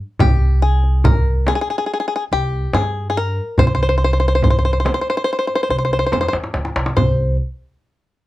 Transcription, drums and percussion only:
0.19 tombak dum medium
0.19 frame drum medium
0.62 tombak ka soft
0.83 tombak ka soft
1.04 tombak dum medium
1.04 frame drum medium
1.47 tombak tek medium
1.47 frame drum medium
1.68 tombak ka soft
2.73 tombak tek medium
2.73 frame drum medium
3.58 tombak dum medium
3.58 frame drum medium
4.01 tombak ka soft
4.42 frame drum medium
4.42 tombak dum medium
4.85 tombak tek medium
4.85 frame drum medium
5.07 tombak ka soft
5.49 tombak ka soft
5.71 tombak ka soft
6.12 tombak tek medium
6.12 frame drum medium
6.23 tombak ka medium
6.33 tombak tek medium
6.44 tombak ka medium
6.54 tombak tek medium
6.65 tombak ka medium
6.76 tombak tek medium
6.86 tombak ka medium
6.97 tombak dum medium
6.97 frame drum medium

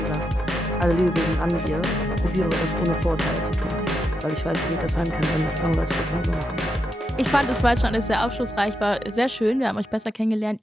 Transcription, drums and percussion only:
0.06 snare soft
0.14 closed hi-hat medium
0.23 closed hi-hat soft
0.31 kick loud
0.31 closed hi-hat medium
0.40 cross-stick soft
0.48 snare loud
0.48 closed hi-hat medium
0.48 open hi-hat medium
0.57 cross-stick medium
0.57 snare medium
0.65 cross-stick soft
0.65 closed hi-hat medium
0.82 kick loud
0.82 closed hi-hat medium
0.90 cross-stick soft
0.90 snare soft
0.99 closed hi-hat medium
1.07 cross-stick soft
1.07 closed hi-hat soft
1.16 snare loud
1.16 closed hi-hat loud
1.16 closed hi-hat medium
1.24 snare medium
1.24 closed hi-hat soft
1.33 kick loud
1.33 cross-stick soft
1.33 closed hi-hat medium
1.41 cross-stick soft
1.50 closed hi-hat medium
1.58 snare medium
1.58 closed hi-hat soft
1.67 kick medium
1.67 closed hi-hat medium
1.84 snare loud
1.84 closed hi-hat medium
1.92 snare soft
2.01 closed hi-hat medium
2.18 kick loud
2.18 closed hi-hat medium
2.26 snare soft
2.35 closed hi-hat medium
2.51 snare loud
2.51 closed hi-hat medium
2.60 snare soft
2.60 closed hi-hat soft
2.68 closed hi-hat medium
2.77 snare soft
2.85 closed hi-hat medium
2.94 closed hi-hat soft
3.02 kick loud
3.02 closed hi-hat medium
3.11 cross-stick soft
3.19 snare loud
3.19 closed hi-hat medium
3.19 open hi-hat medium
3.28 cross-stick soft
3.28 snare medium
3.36 cross-stick soft
3.36 closed hi-hat medium
3.53 kick loud
3.53 closed hi-hat medium
3.62 cross-stick soft
3.62 snare soft
3.70 closed hi-hat medium
3.79 cross-stick soft
3.79 closed hi-hat soft
3.87 snare loud
3.87 closed hi-hat medium
3.96 snare medium
3.96 closed hi-hat soft
4.04 kick loud
4.04 cross-stick soft
4.04 closed hi-hat medium
4.12 cross-stick soft
4.21 closed hi-hat medium
4.29 snare medium
4.29 closed hi-hat soft
4.38 kick medium
4.38 closed hi-hat medium
4.55 snare loud
4.55 closed hi-hat medium
4.63 snare soft
4.72 closed hi-hat medium
4.89 kick loud
4.89 closed hi-hat medium
4.97 snare soft
5.06 closed hi-hat medium
5.23 snare loud
5.23 closed hi-hat medium
5.23 closed hi-hat loud
5.31 snare soft
5.31 closed hi-hat soft
5.40 closed hi-hat medium
5.48 snare soft
5.57 closed hi-hat medium
5.65 closed hi-hat soft
5.73 kick loud
5.73 closed hi-hat medium
5.82 cross-stick soft
5.90 snare loud
5.90 closed hi-hat loud
5.90 open hi-hat medium
5.99 cross-stick medium
5.99 snare medium
6.07 cross-stick soft
6.07 closed hi-hat medium
6.24 kick loud
6.24 closed hi-hat medium
6.24 closed hi-hat loud
6.33 cross-stick soft
6.33 snare soft
6.41 closed hi-hat medium
6.50 cross-stick soft
6.50 closed hi-hat soft
6.58 snare loud
6.58 closed hi-hat medium
6.67 snare medium
6.67 closed hi-hat soft
6.75 kick loud
6.75 cross-stick soft
6.75 closed hi-hat medium
6.84 cross-stick soft
6.92 closed hi-hat medium
7.01 snare medium
7.01 closed hi-hat soft
7.09 kick medium
7.09 closed hi-hat medium
7.26 snare loud
7.26 closed hi-hat medium
7.26 closed hi-hat loud
7.35 snare loud
7.35 closed hi-hat medium
7.43 snare loud
7.43 closed hi-hat medium
7.51 snare medium
7.51 closed hi-hat medium
7.56 snare medium
7.56 closed hi-hat medium
7.60 kick loud
7.77 kick loud

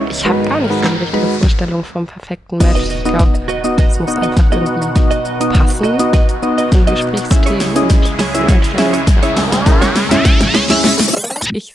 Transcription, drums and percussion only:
0.84 snare medium
0.84 clap loud
1.43 kick loud
1.43 snare medium
2.60 kick loud
2.60 snare medium
2.60 crash medium
2.60 shaker medium
2.76 shaker medium
2.90 shaker medium
3.06 shaker medium
3.19 kick loud
3.19 snare medium
3.19 shaker medium
3.35 shaker soft
3.49 shaker medium
3.64 shaker medium
3.78 kick loud
3.78 snare medium
3.78 shaker medium
3.94 shaker medium
4.07 shaker medium
4.23 shaker medium
4.37 kick loud
4.37 snare medium
4.37 shaker medium
4.52 shaker medium
4.66 shaker medium
4.82 shaker medium
4.96 kick loud
4.96 snare medium
4.96 shaker medium
5.11 closed hi-hat medium
5.11 shaker medium
5.25 shaker medium
5.41 closed hi-hat medium
5.41 shaker medium
5.55 kick loud
5.55 snare medium
5.55 shaker medium
5.70 closed hi-hat medium
5.70 shaker medium
5.84 shaker soft
5.99 closed hi-hat medium
5.99 shaker medium
6.13 kick loud
6.13 snare medium
6.13 shaker medium
6.29 closed hi-hat medium
6.29 shaker medium
6.43 shaker medium
6.58 closed hi-hat medium
6.58 shaker medium
6.72 kick loud
6.72 snare medium
6.72 shaker medium
6.87 closed hi-hat medium
6.87 shaker medium
7.01 shaker medium
7.17 closed hi-hat medium
7.17 shaker medium
7.31 kick loud
7.31 snare medium
7.31 shaker medium
7.47 closed hi-hat medium
7.47 shaker medium
7.60 snare medium
7.60 open hi-hat medium
7.60 shaker medium
7.76 closed hi-hat medium
7.76 shaker medium
7.76 shaker soft
7.90 kick loud
7.90 snare medium
7.90 shaker medium
8.05 closed hi-hat medium
8.05 shaker soft
8.05 shaker medium
8.19 snare medium
8.19 open hi-hat medium
8.19 shaker medium
8.35 closed hi-hat medium
8.35 shaker medium
8.49 kick loud
8.49 snare loud
8.49 shaker medium
8.64 closed hi-hat medium
8.64 shaker soft
8.64 shaker medium
8.78 snare loud
8.78 open hi-hat medium
8.78 shaker medium
8.94 closed hi-hat medium
8.94 shaker medium
9.07 kick loud
9.07 snare loud
9.07 shaker medium
9.23 closed hi-hat medium
9.23 shaker medium
9.37 snare loud
9.37 open hi-hat medium
9.37 shaker medium
9.52 snare loud
9.52 closed hi-hat medium
9.52 shaker medium
9.66 kick loud
9.66 snare loud
9.66 shaker medium
9.82 snare loud
9.82 closed hi-hat medium
9.82 shaker medium
9.96 snare loud
9.96 open hi-hat medium
9.96 shaker medium
10.11 snare loud
10.11 closed hi-hat medium
10.11 shaker medium
10.11 shaker soft
10.25 kick loud
10.25 snare loud
10.25 shaker medium
10.41 snare loud
10.41 closed hi-hat medium
10.41 shaker medium
10.55 snare loud
10.55 open hi-hat medium
10.55 shaker medium
10.70 snare loud
10.70 closed hi-hat medium
10.70 shaker medium
10.84 snare loud
10.84 shaker medium
10.99 snare loud
10.99 closed hi-hat medium
10.99 shaker medium
10.99 shaker soft

